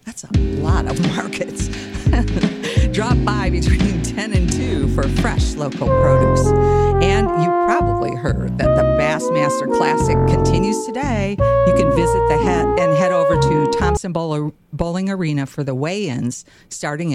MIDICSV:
0, 0, Header, 1, 6, 480
1, 0, Start_track
1, 0, Key_signature, -4, "minor"
1, 0, Tempo, 689655
1, 242, Time_signature, 4, 2, 24, 8
1, 9723, End_track
2, 0, Start_track
2, 0, Title_t, "Flugelhorn"
2, 0, Program_c, 0, 56
2, 4092, Note_on_c, 0, 72, 99
2, 4451, Note_off_c, 0, 72, 0
2, 4488, Note_on_c, 0, 68, 91
2, 4817, Note_on_c, 0, 67, 94
2, 4828, Note_off_c, 0, 68, 0
2, 5054, Note_on_c, 0, 65, 89
2, 5064, Note_off_c, 0, 67, 0
2, 5768, Note_off_c, 0, 65, 0
2, 6017, Note_on_c, 0, 75, 105
2, 6373, Note_off_c, 0, 75, 0
2, 6415, Note_on_c, 0, 72, 87
2, 6710, Note_off_c, 0, 72, 0
2, 6754, Note_on_c, 0, 70, 94
2, 6989, Note_on_c, 0, 69, 78
2, 6999, Note_off_c, 0, 70, 0
2, 7695, Note_off_c, 0, 69, 0
2, 7935, Note_on_c, 0, 73, 112
2, 8327, Note_on_c, 0, 70, 93
2, 8338, Note_off_c, 0, 73, 0
2, 8655, Note_on_c, 0, 68, 98
2, 8666, Note_off_c, 0, 70, 0
2, 8895, Note_on_c, 0, 73, 110
2, 8906, Note_off_c, 0, 68, 0
2, 9284, Note_on_c, 0, 70, 100
2, 9295, Note_off_c, 0, 73, 0
2, 9607, Note_off_c, 0, 70, 0
2, 9619, Note_on_c, 0, 68, 82
2, 9723, Note_off_c, 0, 68, 0
2, 9723, End_track
3, 0, Start_track
3, 0, Title_t, "Tine electric piano"
3, 0, Program_c, 1, 4
3, 213, Note_on_c, 1, 56, 69
3, 227, Note_on_c, 1, 60, 55
3, 243, Note_on_c, 1, 63, 55
3, 263, Note_on_c, 1, 67, 73
3, 1403, Note_off_c, 1, 56, 0
3, 1410, Note_off_c, 1, 60, 0
3, 1418, Note_off_c, 1, 63, 0
3, 1423, Note_on_c, 1, 56, 45
3, 1428, Note_off_c, 1, 67, 0
3, 1434, Note_on_c, 1, 60, 40
3, 1440, Note_on_c, 1, 63, 42
3, 1450, Note_on_c, 1, 68, 52
3, 1673, Note_off_c, 1, 68, 0
3, 1678, Note_off_c, 1, 60, 0
3, 1681, Note_off_c, 1, 63, 0
3, 1681, Note_on_c, 1, 68, 47
3, 1685, Note_on_c, 1, 60, 39
3, 1825, Note_off_c, 1, 68, 0
3, 1827, Note_off_c, 1, 60, 0
3, 1834, Note_on_c, 1, 70, 71
3, 1918, Note_off_c, 1, 70, 0
3, 1921, Note_on_c, 1, 72, 66
3, 1923, Note_on_c, 1, 63, 53
3, 2065, Note_off_c, 1, 72, 0
3, 2066, Note_off_c, 1, 63, 0
3, 2073, Note_on_c, 1, 68, 54
3, 2077, Note_on_c, 1, 60, 48
3, 2137, Note_on_c, 1, 58, 69
3, 2144, Note_off_c, 1, 60, 0
3, 2152, Note_off_c, 1, 56, 0
3, 2153, Note_on_c, 1, 60, 63
3, 2166, Note_on_c, 1, 63, 66
3, 2182, Note_on_c, 1, 66, 75
3, 2301, Note_off_c, 1, 68, 0
3, 3090, Note_off_c, 1, 58, 0
3, 3094, Note_on_c, 1, 57, 68
3, 3098, Note_off_c, 1, 60, 0
3, 3104, Note_off_c, 1, 63, 0
3, 3113, Note_off_c, 1, 66, 0
3, 3113, Note_on_c, 1, 60, 64
3, 3128, Note_on_c, 1, 63, 52
3, 3146, Note_on_c, 1, 66, 69
3, 4048, Note_off_c, 1, 57, 0
3, 4058, Note_off_c, 1, 60, 0
3, 4066, Note_off_c, 1, 63, 0
3, 4075, Note_off_c, 1, 66, 0
3, 4308, Note_on_c, 1, 56, 63
3, 4320, Note_on_c, 1, 60, 65
3, 4327, Note_on_c, 1, 63, 58
3, 4335, Note_on_c, 1, 67, 72
3, 4615, Note_off_c, 1, 56, 0
3, 4621, Note_off_c, 1, 60, 0
3, 4625, Note_off_c, 1, 63, 0
3, 4629, Note_off_c, 1, 67, 0
3, 5994, Note_on_c, 1, 58, 70
3, 6002, Note_on_c, 1, 60, 61
3, 6009, Note_on_c, 1, 63, 65
3, 6017, Note_on_c, 1, 66, 69
3, 6682, Note_off_c, 1, 58, 0
3, 6686, Note_off_c, 1, 60, 0
3, 6690, Note_off_c, 1, 63, 0
3, 6694, Note_off_c, 1, 66, 0
3, 6711, Note_on_c, 1, 58, 65
3, 6721, Note_on_c, 1, 60, 64
3, 6730, Note_on_c, 1, 63, 66
3, 6736, Note_on_c, 1, 66, 79
3, 7185, Note_on_c, 1, 57, 63
3, 7189, Note_off_c, 1, 60, 0
3, 7196, Note_off_c, 1, 63, 0
3, 7197, Note_on_c, 1, 60, 52
3, 7203, Note_off_c, 1, 66, 0
3, 7205, Note_on_c, 1, 63, 58
3, 7211, Note_on_c, 1, 66, 71
3, 7401, Note_off_c, 1, 58, 0
3, 7494, Note_off_c, 1, 57, 0
3, 7500, Note_off_c, 1, 60, 0
3, 7504, Note_off_c, 1, 63, 0
3, 7507, Note_off_c, 1, 66, 0
3, 8144, Note_on_c, 1, 56, 68
3, 8152, Note_on_c, 1, 60, 61
3, 8160, Note_on_c, 1, 61, 58
3, 8168, Note_on_c, 1, 65, 74
3, 8339, Note_off_c, 1, 56, 0
3, 8344, Note_off_c, 1, 60, 0
3, 8347, Note_off_c, 1, 61, 0
3, 8352, Note_off_c, 1, 65, 0
3, 8627, Note_on_c, 1, 56, 67
3, 8634, Note_on_c, 1, 60, 63
3, 8644, Note_on_c, 1, 61, 65
3, 8653, Note_on_c, 1, 65, 74
3, 8821, Note_off_c, 1, 56, 0
3, 8824, Note_off_c, 1, 60, 0
3, 8829, Note_off_c, 1, 61, 0
3, 8834, Note_off_c, 1, 65, 0
3, 9349, Note_on_c, 1, 56, 53
3, 9356, Note_on_c, 1, 60, 44
3, 9364, Note_on_c, 1, 61, 50
3, 9373, Note_on_c, 1, 65, 61
3, 9542, Note_off_c, 1, 56, 0
3, 9545, Note_off_c, 1, 60, 0
3, 9549, Note_off_c, 1, 61, 0
3, 9554, Note_off_c, 1, 65, 0
3, 9723, End_track
4, 0, Start_track
4, 0, Title_t, "Upright bass"
4, 0, Program_c, 2, 32
4, 242, Note_on_c, 2, 29, 81
4, 620, Note_off_c, 2, 29, 0
4, 1110, Note_on_c, 2, 31, 73
4, 1181, Note_off_c, 2, 31, 0
4, 1437, Note_on_c, 2, 32, 68
4, 1628, Note_off_c, 2, 32, 0
4, 1930, Note_on_c, 2, 35, 72
4, 2115, Note_off_c, 2, 35, 0
4, 2161, Note_on_c, 2, 36, 89
4, 2350, Note_off_c, 2, 36, 0
4, 2399, Note_on_c, 2, 36, 82
4, 2589, Note_off_c, 2, 36, 0
4, 2639, Note_on_c, 2, 34, 86
4, 2829, Note_off_c, 2, 34, 0
4, 3115, Note_on_c, 2, 29, 88
4, 3307, Note_off_c, 2, 29, 0
4, 3361, Note_on_c, 2, 30, 88
4, 3669, Note_off_c, 2, 30, 0
4, 4080, Note_on_c, 2, 29, 96
4, 5013, Note_off_c, 2, 29, 0
4, 5433, Note_on_c, 2, 32, 82
4, 5503, Note_off_c, 2, 32, 0
4, 5764, Note_on_c, 2, 35, 89
4, 5952, Note_off_c, 2, 35, 0
4, 6005, Note_on_c, 2, 36, 108
4, 6193, Note_off_c, 2, 36, 0
4, 6961, Note_on_c, 2, 29, 99
4, 7339, Note_off_c, 2, 29, 0
4, 7678, Note_on_c, 2, 30, 81
4, 7798, Note_off_c, 2, 30, 0
4, 7922, Note_on_c, 2, 34, 90
4, 8854, Note_off_c, 2, 34, 0
4, 9277, Note_on_c, 2, 37, 89
4, 9345, Note_off_c, 2, 37, 0
4, 9604, Note_on_c, 2, 38, 82
4, 9723, Note_off_c, 2, 38, 0
4, 9723, End_track
5, 0, Start_track
5, 0, Title_t, "Muted upright bass strokes"
5, 1350, Note_on_c, 9, 29, 51
5, 1419, Note_off_c, 9, 29, 0
5, 9723, End_track
6, 0, Start_track
6, 0, Title_t, "Drums"
6, 239, Note_on_c, 9, 51, 61
6, 240, Note_on_c, 9, 36, 107
6, 308, Note_off_c, 9, 51, 0
6, 310, Note_off_c, 9, 36, 0
6, 477, Note_on_c, 9, 36, 76
6, 547, Note_off_c, 9, 36, 0
6, 623, Note_on_c, 9, 51, 49
6, 692, Note_off_c, 9, 51, 0
6, 717, Note_on_c, 9, 44, 52
6, 717, Note_on_c, 9, 51, 70
6, 726, Note_on_c, 9, 38, 102
6, 787, Note_off_c, 9, 44, 0
6, 787, Note_off_c, 9, 51, 0
6, 796, Note_off_c, 9, 38, 0
6, 1110, Note_on_c, 9, 51, 56
6, 1180, Note_off_c, 9, 51, 0
6, 1205, Note_on_c, 9, 51, 62
6, 1274, Note_off_c, 9, 51, 0
6, 1437, Note_on_c, 9, 36, 84
6, 1507, Note_off_c, 9, 36, 0
6, 1586, Note_on_c, 9, 51, 55
6, 1607, Note_on_c, 9, 38, 33
6, 1655, Note_off_c, 9, 51, 0
6, 1676, Note_off_c, 9, 38, 0
6, 1678, Note_on_c, 9, 44, 44
6, 1678, Note_on_c, 9, 51, 58
6, 1693, Note_on_c, 9, 38, 99
6, 1748, Note_off_c, 9, 44, 0
6, 1748, Note_off_c, 9, 51, 0
6, 1762, Note_off_c, 9, 38, 0
6, 1844, Note_on_c, 9, 38, 31
6, 1913, Note_off_c, 9, 38, 0
6, 1927, Note_on_c, 9, 36, 78
6, 1997, Note_off_c, 9, 36, 0
6, 2063, Note_on_c, 9, 51, 53
6, 2082, Note_on_c, 9, 38, 31
6, 2133, Note_off_c, 9, 51, 0
6, 2152, Note_off_c, 9, 38, 0
6, 2160, Note_on_c, 9, 36, 99
6, 2162, Note_on_c, 9, 51, 64
6, 2230, Note_off_c, 9, 36, 0
6, 2232, Note_off_c, 9, 51, 0
6, 2544, Note_on_c, 9, 51, 52
6, 2556, Note_on_c, 9, 36, 93
6, 2614, Note_off_c, 9, 51, 0
6, 2625, Note_off_c, 9, 36, 0
6, 2639, Note_on_c, 9, 44, 51
6, 2639, Note_on_c, 9, 51, 62
6, 2648, Note_on_c, 9, 38, 94
6, 2709, Note_off_c, 9, 44, 0
6, 2709, Note_off_c, 9, 51, 0
6, 2718, Note_off_c, 9, 38, 0
6, 3024, Note_on_c, 9, 36, 96
6, 3030, Note_on_c, 9, 51, 60
6, 3093, Note_off_c, 9, 36, 0
6, 3100, Note_off_c, 9, 51, 0
6, 3121, Note_on_c, 9, 51, 67
6, 3190, Note_off_c, 9, 51, 0
6, 3499, Note_on_c, 9, 51, 58
6, 3520, Note_on_c, 9, 38, 35
6, 3569, Note_off_c, 9, 51, 0
6, 3589, Note_off_c, 9, 38, 0
6, 3594, Note_on_c, 9, 44, 47
6, 3594, Note_on_c, 9, 51, 65
6, 3609, Note_on_c, 9, 38, 86
6, 3664, Note_off_c, 9, 44, 0
6, 3664, Note_off_c, 9, 51, 0
6, 3678, Note_off_c, 9, 38, 0
6, 3741, Note_on_c, 9, 36, 80
6, 3759, Note_on_c, 9, 38, 33
6, 3811, Note_off_c, 9, 36, 0
6, 3828, Note_off_c, 9, 38, 0
6, 3980, Note_on_c, 9, 51, 49
6, 3999, Note_on_c, 9, 38, 30
6, 4050, Note_off_c, 9, 51, 0
6, 4069, Note_off_c, 9, 38, 0
6, 9723, End_track
0, 0, End_of_file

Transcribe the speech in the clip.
That's a lot of markets. Drop by between 10 and 2 for fresh local produce. And you probably heard that the Bassmaster Classic continues today. You can visit the head and head over to Thompson-Boling Arena for the weigh-ins starting